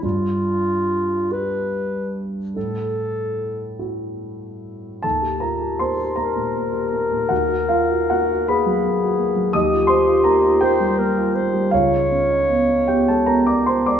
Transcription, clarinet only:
0.04 1.34 F4 medium
1.32 2.24 B4 medium
2.56 3.76 A4 soft
6.19 8.51 A#4 medium
8.50 9.55 G#4 soft
9.55 10.65 G4 medium
10.63 11.00 C5 medium
10.99 11.37 A#4 soft
11.35 11.72 C5 soft
11.73 13.44 C#5 medium

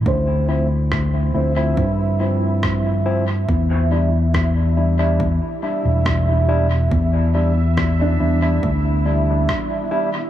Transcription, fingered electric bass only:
0.06 1.31 D2 medium
1.35 1.73 D2 medium
1.77 3.45 G2 medium
3.49 5.38 E2 loud
5.85 6.88 E1 medium
6.92 8.16 E2 loud
8.21 8.58 E2 medium
8.63 9.45 D2 medium

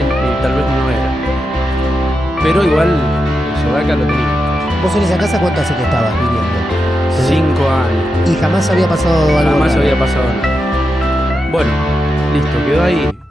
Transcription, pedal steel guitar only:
0.11 0.92 E5 medium
0.92 1.28 D5 medium
1.23 2.42 C5 medium
2.37 2.65 D5 medium
2.66 3.66 E5 medium
3.66 4.09 D5 medium
4.09 4.70 D5 medium
4.68 5.20 B5 loud
5.20 5.24 F#5 medium
5.25 5.52 G5 medium
5.54 5.84 F#5 medium
5.84 6.14 E5 medium
6.11 6.65 D5 medium
6.69 7.52 C5 medium
8.73 9.31 C5 medium
9.29 9.72 G5 loud
9.72 9.86 F#5 loud
9.87 10.40 F#5 loud
10.44 10.59 E5 medium
10.58 10.98 D5 medium
11.01 11.30 E5 medium
11.30 12.59 F#5 medium
12.59 13.12 E5 medium

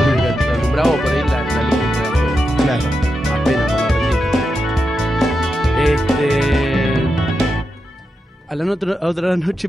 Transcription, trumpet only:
0.00 0.17 D5 loud
0.15 0.36 E5 loud
0.36 0.58 D5 loud
0.57 0.79 C#5 medium
0.77 1.01 B4 medium
0.99 1.24 D5 loud
1.23 1.44 A4 medium
1.45 2.14 A4 medium
2.13 2.34 B4 medium
2.35 2.76 F#4 medium
3.26 3.47 C#5 medium
3.45 3.70 D5 loud
3.68 3.91 E5 loud
3.90 4.14 C#5 loud
4.12 4.55 B4 loud
4.56 6.92 A4 loud

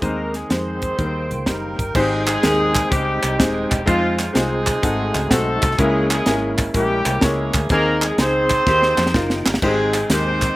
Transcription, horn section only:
0.03 0.34 A#3 medium
0.03 0.50 D#4 medium
0.03 0.34 A#4 medium
0.34 0.49 G#3 medium
0.34 0.49 G#4 medium
0.50 1.75 C4 medium
0.50 1.30 D#4 medium
0.50 1.75 G#4 medium
0.50 1.75 C5 medium
1.47 1.92 A#3 medium
1.47 1.92 D#4 medium
1.47 1.92 G4 medium
1.47 1.92 A#4 medium
1.95 2.25 G#3 loud
1.95 2.27 C4 medium
1.95 2.27 D#4 medium
1.95 2.25 G#4 loud
2.26 2.87 G#3 loud
2.26 2.91 C4 medium
2.26 2.91 D#4 medium
2.26 2.87 G#4 loud
2.90 3.39 G3 loud
2.90 3.84 C4 medium
2.90 3.84 D#4 medium
2.90 3.39 G4 loud
3.38 3.70 G#3 medium
3.38 3.70 G#4 loud
3.69 3.87 G3 medium
3.69 3.87 G4 loud
3.86 4.16 F3 loud
3.86 4.34 G#3 medium
3.86 4.36 C4 medium
3.86 4.16 F4 loud
4.18 4.34 F3 medium
4.18 4.34 F4 medium
4.34 5.31 G#3 loud
4.34 5.28 C4 medium
4.34 5.28 D#4 medium
4.34 5.31 G#4 loud
5.30 5.78 A3 loud
5.30 5.76 C4 medium
5.30 5.76 F#4 medium
5.30 5.78 A4 loud
5.78 6.09 G#3 medium
5.78 6.10 E4 medium
5.78 6.09 G#4 loud
6.10 6.51 G#3 medium
6.10 6.75 E4 medium
6.10 6.51 G#4 medium
6.76 7.20 G3 medium
6.76 7.67 A#3 medium
6.76 7.23 E4 medium
6.76 7.20 G4 loud
7.24 7.71 G#3 medium
7.24 7.68 E4 medium
7.24 7.71 G#4 loud
7.70 8.00 A#3 loud
7.70 8.18 D#4 medium
7.70 8.00 A#4 loud
8.03 8.18 G#3 medium
8.03 8.18 G#4 loud
8.19 9.46 C4 loud
8.19 9.42 D#4 medium
8.19 9.42 G#4 medium
8.19 9.46 C5 loud
9.62 10.07 G#3 loud
9.62 10.10 C4 medium
9.62 10.10 D#4 medium
9.62 10.07 G#4 loud
10.10 10.55 C4 loud
10.10 10.55 D#4 medium
10.10 10.55 G4 medium
10.10 10.55 C5 loud

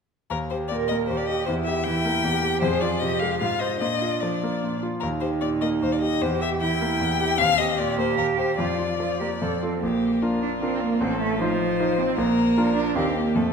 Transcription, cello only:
0.70 1.06 A#4 soft
1.09 1.48 G4 soft
1.47 1.85 E4 soft
1.85 2.26 E4 medium
2.24 2.65 G4 medium
2.63 3.02 G#4 medium
3.02 3.41 G4 medium
3.41 3.81 F4 soft
3.82 4.81 D4 soft
5.02 6.24 D#4 soft
6.22 6.61 G4 medium
6.61 7.40 E4 medium
7.38 7.77 C4 medium
7.77 8.56 G4 medium
8.58 8.94 F4 soft
9.00 9.19 F4 soft
9.20 9.28 G4 soft
9.41 9.60 A4 soft
9.60 9.80 C4 soft
9.81 10.40 A#3 soft
10.42 10.50 D4 medium
10.61 10.82 C4 medium
10.81 11.02 A#3 medium
11.01 11.20 C4 medium
11.21 11.40 A3 medium
11.41 12.00 F3 medium
11.98 12.19 C4 medium
12.17 12.76 A#3 medium
12.76 12.97 D4 medium
12.96 13.17 C4 medium
13.16 13.37 A#3 medium
13.36 13.53 A3 soft

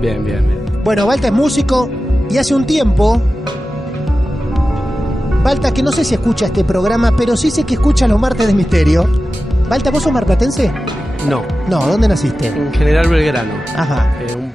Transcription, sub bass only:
0.37 0.52 A1 loud
2.09 2.20 B1 medium
2.84 3.12 A1 medium
3.15 3.30 B1 medium
4.07 4.23 B1 medium
4.56 4.68 B1 medium
5.31 5.47 A1 loud
7.03 7.15 B1 medium
7.79 8.11 A1 medium
8.09 8.25 F#1 medium
8.71 8.99 D2 medium
9.02 9.18 B1 medium
9.51 9.63 B1 medium
10.26 10.42 A1 loud
11.99 12.10 B1 medium
12.74 13.01 A1 medium
13.04 13.20 B1 medium
13.97 14.13 B1 medium

